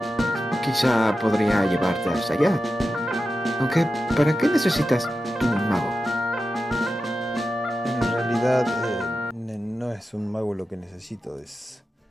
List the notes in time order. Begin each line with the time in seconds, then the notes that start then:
Already playing: A#2 A#3 D5
0.02 snare
0.19 A#4, concert bass drum, snare
0.35 G4, snare
0.51 G#4, snare
0.68 snare
0.83 A#4, snare
1.09 C5
1.13 G#4, snare
1.17 G4
1.33 G#4, snare
1.48 A#4, concert bass drum, snare
1.61 C5 D5
1.66 snare
1.77 D5
1.81 C5, snare
1.98 snare
2.07 D#5
2.14 D5, snare
2.40 D#5
2.47 D5, snare
2.64 snare
2.80 concert bass drum, snare
2.95 A#4, snare
3.08 G4 C5
3.13 snare
3.19 G#4
3.26 G4, snare
3.45 snare
3.73 A#4
3.77 G#4, snare
3.94 snare
4.09 A#4, concert bass drum, snare
4.27 snare
4.43 G4, snare
4.60 snare
4.71 D5 F5
4.76 concert bass drum, snare
4.82 C5
4.89 D5
5.05 D5 F5
5.09 snare
5.25 snare
5.36 C5
5.41 A#4, concert bass drum, snare
5.53 G4 C5
5.58 snare
5.73 G#4, snare
5.90 snare
6.06 A#4, snare
6.34 C5
6.38 G4, snare
6.54 G#4, snare
6.70 A#4, concert bass drum, snare
6.87 C5
7.00 D5
7.04 C5, snare
7.20 snare
7.37 D5, snare
7.65 F5
7.69 D5, snare
7.85 snare
8.01 A#4, concert bass drum, snare
8.18 G4, snare
8.34 G#4, snare
8.51 snare
8.67 A#4, snare
8.83 C5, snare
9.00 A#4, snare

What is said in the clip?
quizá podría llevarte hasta allá. Aunque, ¿para qué necesitas tú un mago? En realidad, eh, no es un mago lo que necesito, es